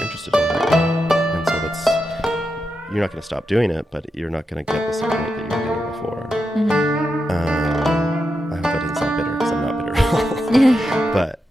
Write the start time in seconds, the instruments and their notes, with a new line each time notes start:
Already playing: shamisen D5, koto D5 E5
0.33 shamisen D5, koto D5
0.50 shamisen A#3
0.55 shamisen D4 E4
0.60 shamisen F4 A4
0.67 koto E3, shamisen A#4
0.72 shamisen D5 E5, koto E5
1.10 koto D5, shamisen D5
1.47 shamisen F5, koto F5
1.87 shamisen E5, koto E5
2.24 shamisen A#4, koto A#4
2.66 shamisen B4, koto B4
2.83 shamisen C5, koto C5
2.99 shamisen C#5, koto C#5
3.15 shamisen D5, koto D5
4.68 koto A3, shamisen A3
5.01 koto A#3, shamisen A#3
5.10 koto A3, shamisen A3
5.50 koto A#2 A3, shamisen A#3
5.69 koto A#3
6.31 koto A3, shamisen A3
6.69 koto D3 D4, shamisen D4
7.47 koto D4
7.65 shamisen D3 E3
7.71 shamisen F3 A3
7.78 shamisen A#3 D4
7.85 koto E3 E4, shamisen E4
8.64 koto D4, shamisen D4
8.96 shamisen E4
9.01 koto D4, shamisen D4
9.40 shamisen A#3, koto A#3
9.97 koto A#3
10.14 koto A3, shamisen A3
10.48 shamisen A#3
10.52 koto A3, shamisen A3
10.61 koto F5
10.66 koto D5 E5
10.73 koto A#4
10.78 koto A4
10.82 koto E4 F4
10.88 koto A#3 D4
10.92 shamisen A3, koto A3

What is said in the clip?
interested in right now, and so that's you're not going to stop doing it, but you're not going to get the support that you were getting before. Mm-hmm. Um, I hope that doesn't sound bitter because I'm not bitter at all. Yeah. but